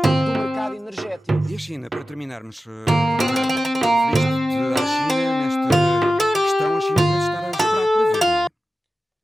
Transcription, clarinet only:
0.05 0.75 C4 medium
2.88 3.17 A#3 medium
3.18 3.62 C4 medium
3.65 3.84 C4 medium
3.82 4.16 A#3 medium
4.15 4.79 C4 medium
4.77 5.11 D4 medium
5.09 5.73 C4 medium
5.71 6.21 F4 medium
6.19 6.36 A4 medium
6.35 6.81 G4 medium
6.82 6.99 G4 medium
6.98 7.33 F4 medium
7.61 8.23 A4 medium
8.22 8.47 F4 medium

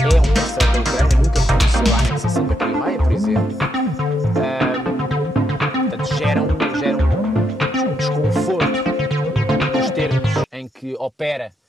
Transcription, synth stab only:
0.36 0.48 G3 medium
0.36 0.48 A#3 medium
0.36 0.48 C4 medium
0.36 0.48 D#4 loud
0.61 0.73 G3 loud
0.61 0.73 A#3 medium
0.61 0.73 C4 medium
0.61 0.73 D#4 loud
0.86 1.33 G3 medium
0.86 1.33 A#3 medium
0.86 1.33 C4 medium
0.86 1.33 D#4 medium
1.49 1.60 G3 loud
1.49 1.60 A#3 medium
1.49 1.60 C4 medium
1.49 1.60 D#4 loud
1.74 1.85 G3 medium
1.74 1.85 A#3 medium
1.74 1.85 C4 medium
1.74 1.85 D#4 medium
2.36 2.48 A3 medium
2.36 2.48 C4 medium
2.36 2.48 D4 medium
2.36 2.48 F4 medium
2.61 2.73 A3 medium
2.61 2.73 C4 medium
2.61 2.73 D4 medium
2.61 2.73 F4 loud
2.86 3.33 A3 medium
2.86 3.33 C4 medium
2.86 3.33 D4 medium
2.86 3.33 F4 medium
3.36 3.48 A3 medium
3.36 3.48 C4 medium
3.36 3.48 D4 medium
3.36 3.48 F4 loud
4.36 4.48 A3 medium
4.36 4.48 C4 medium
4.36 4.48 D4 medium
4.36 4.48 F4 medium
4.61 4.73 A3 medium
4.61 4.73 C4 medium
4.61 4.73 D4 medium
4.61 4.73 F4 loud
4.86 5.33 A3 medium
4.86 5.33 C4 medium
4.86 5.33 D4 medium
4.86 5.33 F4 medium
5.36 5.48 A3 medium
5.36 5.48 C4 medium
5.36 5.48 D4 medium
5.36 5.48 F4 loud
6.36 6.48 A3 medium
6.36 6.48 C4 medium
6.36 6.48 D4 medium
6.36 6.48 F4 medium
6.61 6.73 A3 loud
6.61 6.73 C4 medium
6.61 6.73 D4 medium
6.61 6.73 F4 loud
6.86 7.33 A3 medium
6.86 7.33 C4 medium
6.86 7.33 D4 medium
6.86 7.33 F4 medium
7.36 7.48 A3 medium
7.36 7.48 C4 medium
7.36 7.48 D4 medium
7.36 7.48 F4 medium
8.36 8.48 A3 medium
8.36 8.48 C4 medium
8.36 8.48 D4 medium
8.36 8.48 F4 loud
8.61 8.73 A3 medium
8.61 8.73 C4 medium
8.61 8.73 D4 medium
8.61 8.73 F4 loud
8.86 9.33 A3 medium
8.86 9.33 C4 medium
8.86 9.33 D4 medium
8.86 9.33 F4 medium
9.49 9.60 A3 loud
9.49 9.60 C4 medium
9.49 9.60 D4 medium
9.49 9.60 F4 loud
9.74 9.85 A3 medium
9.74 9.85 C4 medium
9.74 9.85 D4 medium
9.74 9.85 F4 medium
10.36 10.44 G3 medium
10.36 10.44 A#3 medium
10.36 10.44 C4 medium
10.36 10.44 D#4 loud

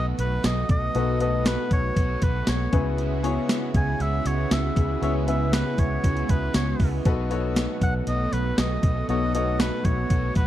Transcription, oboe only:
0.20 0.47 B4 loud
0.45 0.70 D#5 medium
0.71 1.18 D#5 loud
1.22 1.49 D#5 medium
1.47 1.72 B4 medium
1.73 2.25 C#5 loud
2.24 2.51 B4 medium
2.49 2.87 C#5 medium
3.77 4.03 G#5 loud
4.02 4.28 E5 loud
4.27 4.54 C#5 loud
4.52 5.03 E5 loud
5.03 5.14 E5 loud
5.29 5.56 E5 loud
5.54 5.81 B4 medium
5.80 6.32 C#5 loud
6.31 6.55 B4 medium
6.56 6.91 C#5 medium
7.83 7.94 F#5 loud
8.08 8.35 D#5 loud
8.33 8.60 B4 loud
8.59 9.09 D#5 loud
9.09 9.33 D#5 loud
9.35 9.62 D#5 loud
9.60 9.87 B4 medium
9.85 10.36 C#5 loud
10.36 10.47 B4 medium

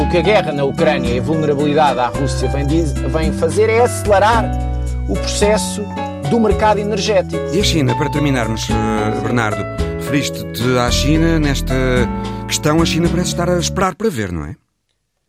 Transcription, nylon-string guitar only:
0.00 1.03 D3 medium
0.00 0.74 F#3 medium
0.00 0.74 C#4 medium
0.00 0.74 E4 medium
0.77 1.55 F#3 medium
0.77 1.55 E4 medium
1.05 2.11 A2 medium
1.59 1.94 F#3 medium
1.59 1.95 C#4 medium
1.59 1.95 E4 medium
2.14 3.20 C3 medium
2.14 2.68 A#3 medium
2.14 2.69 E4 soft
2.14 2.69 F#4 medium
2.95 3.73 A#3 medium
2.95 3.73 E4 medium
3.23 4.30 G3 medium
3.77 4.28 A#3 medium
3.77 4.28 E4 medium
3.77 4.28 F#4 medium
4.32 5.39 B3 medium
4.32 4.86 D4 medium
4.32 4.87 A4 medium
4.32 4.87 C#5 medium
5.14 5.92 D4 medium
5.14 5.92 A4 medium
5.14 5.92 C#5 medium
5.41 6.48 F#3 medium
5.96 6.46 D4 medium
5.96 6.46 A4 medium
5.96 6.47 C#5 medium
6.50 7.57 E3 medium
6.50 7.05 D4 medium
6.50 7.05 G#4 medium
6.50 7.05 C#5 medium
7.32 8.10 D4 medium
7.32 8.10 G#4 medium
7.32 8.10 C#5 medium
7.60 8.66 B2 medium
8.15 8.50 D4 medium
8.15 8.50 C#5 medium
8.68 9.75 A3 medium
8.68 8.85 C#4 medium
8.68 8.85 G#4 medium
8.68 8.85 B4 medium
8.97 9.74 C#4 medium
8.97 9.74 G#4 medium
8.97 9.75 B4 medium
9.78 10.85 E3 medium
9.78 10.56 C#4 medium
9.78 10.56 G#4 medium
9.78 10.56 B4 medium
10.59 11.10 D4 medium
10.59 11.10 G4 medium
10.59 11.10 B4 medium
10.87 11.93 E3 medium
11.15 11.92 D4 medium
11.15 11.92 G4 medium
11.15 11.92 B4 medium
11.96 13.03 A2 medium
11.96 12.74 G3 medium
11.96 12.74 C#4 medium
11.96 12.74 F4 medium
12.78 13.28 F#3 medium
12.78 13.28 C#4 medium
12.78 13.29 E4 medium
13.04 13.83 D3 medium

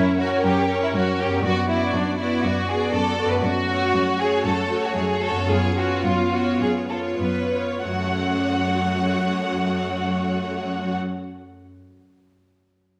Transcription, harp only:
0.00 1.24 F#2 soft
0.00 1.38 A#3 soft
0.00 1.41 C#4 soft
0.00 1.43 C#5 soft
1.25 3.24 F#2 soft
1.29 3.38 B3 soft
1.34 3.33 F#4 soft
1.38 3.43 D5 soft
3.25 5.29 F#2 soft
3.30 5.44 A3 soft
3.34 5.47 F#4 soft
3.39 5.43 C#5 soft
5.31 7.78 F#2 soft
5.35 7.80 B3 soft
5.40 7.82 F4 soft
5.44 8.11 C#5 soft
7.84 11.74 F#2 soft
7.91 11.61 F#3 soft
7.98 11.31 A3 soft
8.06 11.19 F#4 soft
8.12 11.25 C#5 soft
8.20 11.32 F#5 soft

